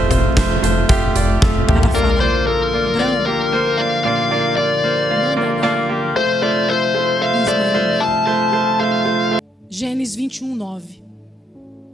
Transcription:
Already playing: F1 C3 F3 A3 F4 C5 D#5
0.10 A3 F4 C5, closed hi-hat, floor tom
0.36 F1 A3 F4 C5, kick, snare, clap, closed hi-hat
0.62 F1 A3 F4 C5, closed hi-hat
0.89 F1 A3 F4 G4, kick, closed hi-hat
1.15 F1 A3 F4 D5, closed hi-hat
1.42 F1 A3 F4 A4, kick, snare
1.68 A1 A3 F4 G4, mid tom
1.83 floor tom
1.95 A#2 D3 F3 A#3 F4 A#4 D5
2.20 A#3 F4 C5 D5
2.47 A#3 F4 A4 A#4
2.73 A#3 F4 D5
2.99 A#3 F4 D5
3.25 A#3 F4 G4 A#4
3.52 A#3 F4 C5
3.77 A#3 F4 D5 F5
4.04 A#2 A#3 F4 G4 D5 F5
4.31 A#3 F4 D5
4.57 A#3 F4 D5
4.84 A#3 F4 C5
5.10 A#3 F4 F5
5.36 A#3 F4 D5
5.63 A#3 F4 D5
5.89 A#3 F4 G4
6.16 C3 F3 A3 F4 C5
6.42 A3 F4 C5 D5
6.68 A3 F4 A4 C5
6.94 A3 F4 C5
7.21 A3 F4 C5 F5
7.47 A3 F4 C5 D5
7.74 A3 F4 C5
8.00 A3 F4 C5 A5
8.26 A3 F4 C5 A5
8.52 A3 F4 C5
8.79 A3 F4 C5 F5
9.05 A3 F4 C5
9.31 A3 F4 C5

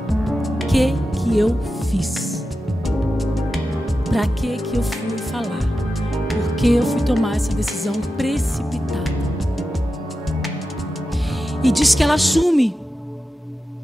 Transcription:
Already playing: D#3 F#3 C#4
0.09 D#2, kick, shaker
0.26 high conga, low conga, shaker
0.44 shaker
0.59 F#3 C#4 D#4 F4 A#4, finger snap, shaker
0.78 C#2, low conga, shaker
0.95 high conga, shaker
1.12 F#2, low conga, shaker
1.28 F#3 C#4 D#4 F4 A#4, kick, low conga, shaker
1.47 kick, high conga, shaker
1.63 F#3 C#4 D#4 F4 G#4, shaker
1.81 kick, shaker
1.98 D#2, high conga, shaker
2.16 finger snap, high tom, shaker
2.33 high tom, shaker
2.51 high conga, shaker
2.68 mid tom, low conga, shaker
2.84 G#1 G#3 C4 D#4 G4 A#4, kick, closed hi-hat, shaker
3.02 high conga, low conga
3.20 closed hi-hat, shaker
3.35 G#3 C4 D#4 G4 A#4, closed hi-hat, shaker
3.54 D#2, finger snap, closed hi-hat, low conga, shaker
3.71 high conga, shaker
3.88 C2, kick, closed hi-hat, low conga, shaker
4.04 G#3 C4 D#4 G4 A#4, closed hi-hat, low conga, shaker
4.22 kick, closed hi-hat, high conga, shaker
4.41 shaker
4.58 shaker
4.74 G#1, closed hi-hat, high conga, shaker
4.92 finger snap, closed hi-hat, shaker
5.10 closed hi-hat, shaker
5.18 closed hi-hat
5.26 high conga, shaker
5.44 closed hi-hat, shaker
5.60 G#1, kick, closed hi-hat, shaker
5.78 high conga, low conga, shaker
5.96 closed hi-hat, shaker
6.10 G#3 C4 D#4 G4 A#4, closed hi-hat, shaker
6.30 D#2, finger snap, closed hi-hat, low conga, shaker
6.47 high conga, shaker
6.64 C2, closed hi-hat, low conga, shaker
6.79 G#3 C4 D#4 G4 A#4, closed hi-hat, low conga, shaker
6.98 kick, closed hi-hat, high conga, shaker
7.14 G#3 C4 D#4 G4 A#4, finger snap, shaker
7.33 kick, closed hi-hat, shaker
7.50 G#1, closed hi-hat, high conga, shaker
7.68 finger snap, closed hi-hat, shaker
7.85 closed hi-hat, shaker
7.94 closed hi-hat
8.02 high conga, shaker
8.20 closed hi-hat, low conga, shaker
8.36 D#2 D#3 F#3 C#4, kick, closed hi-hat, shaker
8.54 high conga, low conga
8.72 closed hi-hat, shaker
8.87 F#3 C#4 D#4 F4 A#4, closed hi-hat, shaker
9.05 C#2, finger snap, closed hi-hat, low conga, shaker
9.23 high conga, shaker
9.40 F#2, kick, closed hi-hat, low conga, shaker
9.56 F#3 C#4 D#4 F4 A#4, closed hi-hat, low conga, shaker
9.74 kick, closed hi-hat, high conga, shaker
9.93 shaker
10.10 shaker
10.27 D#2, closed hi-hat, high conga, shaker
10.44 finger snap, closed hi-hat, shaker
10.61 closed hi-hat, shaker
10.70 closed hi-hat
10.78 high conga, shaker
10.96 closed hi-hat, shaker
11.12 D#2 D#4, kick, closed hi-hat, shaker
11.30 high conga, low conga, shaker
11.48 closed hi-hat, shaker
11.63 F#3 C#4 D#4 F4 A#4, closed hi-hat, shaker
11.81 C#2, finger snap, closed hi-hat, low conga, shaker
11.99 high conga, shaker
12.16 F#2, closed hi-hat, low conga, shaker
12.32 F#3 C#4 D#4 F4 A#4, kick, closed hi-hat, low conga, shaker

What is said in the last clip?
Que que eu fiz? Para que que eu fui falar? Por que eu fui tomar essa decisão precipitada? E diz que ela assume.